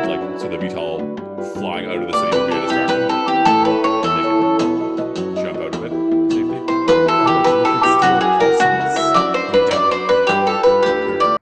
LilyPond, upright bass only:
\new Staff \with { instrumentName = "Upright bass" } { \clef bass \time 6/8 \key e \minor \tempo 4. = 106 fis,4 fis,8 fis,4 d,8 | g,4 g,8 d,4 d,8 | c,4 c,8 g,4 e,8 | a,,4 a,,8 e,4 fis,8 |
b,,4 b,,8 fis,4 fis,8 | e,4 e,8 b,,4 b,,8 | e,4 e,8 b,,4 b,,8 | fis,4 fis,8 cis,4 cis,8 |
fis,4 fis,8 fis,4 fis,8 | g,4 g,8 d,4 d,8 | }